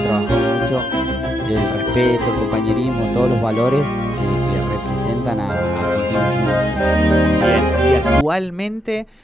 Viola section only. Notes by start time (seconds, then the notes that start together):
Already playing: G#3 F4
0.28 C#4 F4
0.59 C#4 F4
0.75 C#4 F4
0.92 C4 E4
1.07 C4 E4
1.23 C4 E4
1.39 C4 E4
1.55 C4 E4
1.87 C4 E4
2.03 C4 E4
2.18 C4 E4
2.35 C4 E4
2.52 C4 E4
2.68 C4 E4
2.84 G#3 F4
3.48 G3 F4
4.14 C4 F4
4.81 C4 E4
5.49 C4
6.13 F4
6.45 D#4
6.77 D#4
7.41 F4
7.57 G#4
7.73 G4
8.04 F4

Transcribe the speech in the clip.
Trabajamos mucho el respeto, el compañerismo, todos los valores eh, que representan a Argentinos Junior. Bien, y actualmente,